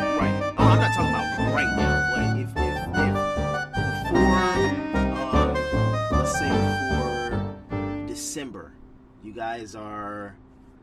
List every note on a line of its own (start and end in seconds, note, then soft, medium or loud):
0.00 0.57 D#4 medium
0.00 0.19 D5 medium
0.20 0.37 G1 medium
0.20 0.37 G2 medium
0.20 0.37 D#3 soft
0.20 0.37 G3 soft
0.20 0.37 C4 soft
0.20 0.37 D#4 soft
0.20 0.37 G4 medium
0.20 0.39 C5 medium
0.40 0.49 D5 medium
0.59 0.76 A1 medium
0.59 0.76 A2 medium
0.59 0.76 D#3 medium
0.59 0.76 A3 medium
0.59 0.76 C4 medium
0.59 0.76 D#4 medium
0.59 0.76 A4 medium
0.59 0.78 D#5 medium
0.79 1.19 A5 medium
0.98 1.15 D#1 medium
0.98 1.15 D#2 medium
0.98 1.15 D#3 soft
0.98 1.15 A3 soft
0.98 1.15 C4 soft
0.98 1.15 D#4 soft
0.98 1.15 A4 soft
1.18 1.37 G5 medium
1.37 1.54 A1 medium
1.37 1.55 A1 medium
1.37 1.54 A2 medium
1.37 1.54 D#3 soft
1.37 1.54 A3 soft
1.37 1.54 C4 soft
1.37 1.55 C4 soft
1.37 1.55 D#4 soft
1.37 1.54 A4 medium
1.37 1.55 A4 soft
1.37 1.47 A5 medium
1.47 1.56 D#5 medium
1.56 1.78 C2 medium
1.56 2.32 F#5 medium
1.63 1.68 B1 soft
1.67 1.72 C2 medium
1.71 1.77 C#2 medium
1.77 1.94 D2 medium
1.77 1.94 D3 medium
1.77 1.94 F#3 medium
1.77 1.94 A3 medium
1.77 1.94 D4 medium
1.77 1.94 F#4 medium
1.77 1.94 A4 medium
2.16 2.33 A1 soft
2.16 2.34 A1 medium
2.16 2.33 A2 soft
2.16 2.33 D3 soft
2.16 2.33 F#3 soft
2.16 2.33 A3 soft
2.16 2.33 D4 soft
2.16 2.33 F#4 soft
2.16 2.34 A4 soft
2.55 2.73 D2 medium
2.55 2.74 D2 medium
2.55 2.73 D3 soft
2.55 2.73 F#3 soft
2.55 2.73 A3 soft
2.55 2.73 D4 soft
2.55 2.73 F#4 soft
2.55 2.73 A4 soft
2.55 2.77 A5 medium
2.76 2.96 F1 soft
2.76 2.85 G5 medium
2.81 2.86 E2 soft
2.86 2.91 F2 medium
2.92 2.97 F#2 medium
2.92 3.03 F#5 medium
2.96 3.13 G1 medium
2.96 3.13 G2 medium
2.96 3.13 D3 medium
2.96 3.13 G3 medium
2.96 3.13 A#3 medium
2.96 3.13 D4 medium
2.96 3.13 G4 medium
2.96 3.14 G4 medium
2.96 3.13 A#4 medium
3.15 3.56 D5 medium
3.36 3.53 D2 medium
3.36 3.53 D3 soft
3.36 3.53 G3 soft
3.36 3.53 A#3 soft
3.36 3.53 D4 soft
3.36 3.53 G4 soft
3.36 3.53 A#4 medium
3.54 3.63 F#5 medium
3.73 3.92 G1 medium
3.73 3.93 G1 medium
3.73 3.93 G2 medium
3.73 3.93 D3 soft
3.73 3.93 G3 soft
3.73 3.93 A#3 soft
3.73 3.92 D4 soft
3.73 3.92 G4 soft
3.73 3.93 G4 medium
3.73 3.92 A#4 soft
3.73 4.02 G5 medium
3.96 4.15 A#1 medium
4.01 4.06 A1 soft
4.01 4.09 A5 medium
4.05 4.10 A#1 medium
4.10 4.15 B1 medium
4.10 4.31 C3 medium
4.10 4.31 D#3 medium
4.10 4.31 C4 medium
4.14 4.31 C2 medium
4.14 4.32 C2 medium
4.14 4.31 G3 medium
4.14 4.32 D#4 medium
4.14 4.32 G4 medium
4.14 4.32 C5 medium
4.14 4.70 A#5 loud
4.36 4.57 F#4 medium
4.54 4.71 G1 medium
4.54 4.71 G2 medium
4.54 4.71 D#3 soft
4.54 4.71 G3 soft
4.54 4.71 C4 soft
4.54 4.71 D#4 soft
4.54 4.71 G4 medium
4.54 4.71 G4 soft
4.54 4.65 G4 medium
4.54 4.71 C5 soft
4.63 4.67 C#4 medium
4.63 4.78 D4 medium
4.77 5.44 D#4 medium
4.93 5.10 C2 medium
4.93 5.10 C3 medium
4.93 5.10 D#3 soft
4.93 5.10 G3 soft
4.93 5.10 C4 soft
4.93 5.10 D#4 soft
4.93 5.10 G4 medium
4.93 5.10 G4 soft
4.93 5.03 A#4 medium
4.93 5.11 C5 soft
5.15 5.23 C5 medium
5.33 5.49 D2 medium
5.33 5.50 D2 medium
5.33 5.50 D3 medium
5.33 5.49 F#3 medium
5.33 5.49 C4 medium
5.33 5.50 D4 medium
5.33 5.50 F#4 medium
5.33 5.50 A4 medium
5.33 5.50 C5 medium
5.33 5.43 D5 medium
5.54 5.94 C5 medium
5.72 5.89 A1 medium
5.72 5.89 A2 medium
5.72 5.89 F#3 soft
5.72 5.89 C4 soft
5.72 5.89 D4 soft
5.72 5.89 F#4 soft
5.72 5.89 A4 medium
5.72 5.89 C5 soft
5.93 6.11 D#5 medium
6.10 6.28 D2 medium
6.10 6.28 D3 medium
6.10 6.27 F#3 soft
6.10 6.28 C4 soft
6.10 6.28 D4 soft
6.10 6.28 F#4 soft
6.10 6.28 A4 soft
6.10 6.28 C5 medium
6.10 6.21 D5 medium
6.23 6.31 D5 medium
6.32 6.50 F1 medium
6.32 6.41 E2 soft
6.32 7.27 G5 medium
6.40 6.45 F2 medium
6.46 6.51 F#2 medium
6.46 6.67 G3 medium
6.46 6.67 A#3 medium
6.46 6.67 D4 medium
6.50 6.67 G1 medium
6.50 6.67 G2 medium
6.50 6.67 A#3 medium
6.50 6.67 G4 medium
6.50 6.67 A4 medium
6.50 6.68 A4 medium
6.90 7.07 D2 medium
6.90 7.07 D3 soft
6.90 7.07 G3 soft
6.90 7.07 A#3 soft
6.90 7.07 D4 soft
6.90 7.07 G4 soft
6.90 7.07 A4 soft
6.90 7.08 A4 soft
7.30 7.47 G1 medium
7.30 7.48 G1 medium
7.30 7.48 G2 medium
7.30 7.47 G3 soft
7.30 7.47 A#3 soft
7.30 7.48 D4 soft
7.30 7.47 G4 soft
7.30 7.47 A4 soft
7.30 7.48 A4 soft
7.70 7.87 G1 soft
7.70 7.88 G2 soft
7.70 7.87 A#3 soft
7.70 7.88 A#3 soft
7.70 7.89 D4 medium
7.70 7.87 G4 soft
7.70 7.88 G4 soft
7.70 7.87 A4 medium
7.70 7.88 A4 medium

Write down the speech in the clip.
Right. Oh, I'm not talking about right now, but if if if before um let's say before December, you guys are